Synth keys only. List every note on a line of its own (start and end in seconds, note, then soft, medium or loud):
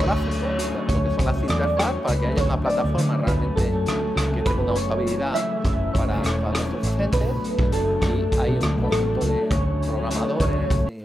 0.00 0.85 C#5 medium
0.88 1.44 C#5 medium
1.48 1.79 D5 medium
1.77 2.08 C#5 medium
2.08 2.38 B4 medium
2.37 2.51 C#5 loud
2.66 3.22 D5 loud
3.27 3.54 B4 medium
3.56 4.48 A4 medium
4.46 4.76 B4 loud
4.76 5.31 C#5 medium
5.34 5.96 E5 loud
5.94 7.16 C#5 medium
7.13 7.74 B4 medium
7.73 8.00 A4 medium
8.02 8.87 A4 medium
8.84 8.91 B4 medium
8.91 9.52 A4 medium
9.51 10.39 C#5 medium
10.40 10.89 C#5 medium